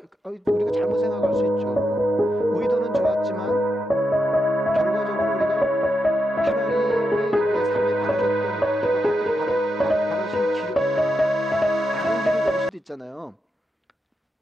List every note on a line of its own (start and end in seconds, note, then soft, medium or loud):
0.47 3.87 G#2 medium
0.47 10.72 G#3 medium
0.47 3.87 D#4 medium
0.47 0.67 G#4 loud
0.47 3.87 B4 medium
0.68 0.88 B4 medium
0.90 1.21 B4 medium
1.23 1.32 C#5 medium
1.33 1.73 B4 medium
1.76 1.95 C#5 medium
1.97 2.17 B4 medium
2.19 2.38 G#4 medium
2.40 2.60 A#4 medium
2.62 2.93 B4 medium
2.94 3.04 C#5 medium
3.04 3.45 D#5 medium
3.48 3.88 B4 medium
3.90 7.30 C#3 medium
3.90 7.30 E4 medium
3.90 4.10 C#5 medium
3.90 7.30 C#5 medium
4.12 4.31 D#5 medium
4.33 4.64 D#5 medium
4.66 4.75 E5 medium
4.76 5.16 D#5 medium
5.19 5.38 E5 medium
5.40 5.60 D#5 medium
5.62 5.81 C#5 medium
5.83 6.02 C#5 medium
6.04 6.35 D#5 medium
6.37 6.46 E5 medium
6.47 6.67 C#5 medium
6.69 6.88 B4 medium
6.90 7.10 A#4 medium
7.12 7.31 G#4 medium
7.33 10.73 G#2 medium
7.33 10.73 D#4 medium
7.33 7.52 G#4 loud
7.33 10.73 B4 medium
7.54 7.74 B4 medium
7.76 8.07 B4 medium
8.09 8.18 C#5 medium
8.19 8.59 B4 medium
8.62 8.81 C#5 medium
8.83 9.02 B4 medium
9.04 9.24 G#4 medium
9.26 9.45 A#4 medium
9.47 9.78 B4 medium
9.80 9.89 C#5 medium
9.90 10.31 D#5 medium
10.33 10.74 B4 medium
10.76 12.69 C#3 medium
10.76 12.69 G#3 medium
10.76 12.69 E4 medium
10.76 12.69 C#5 medium
10.76 10.95 C#5 medium
10.98 11.17 D#5 medium
11.19 11.50 D#5 medium
11.52 11.61 E5 medium
11.62 12.02 D#5 medium
12.05 12.24 E5 medium
12.26 12.45 D#5 medium
12.47 12.67 C#5 medium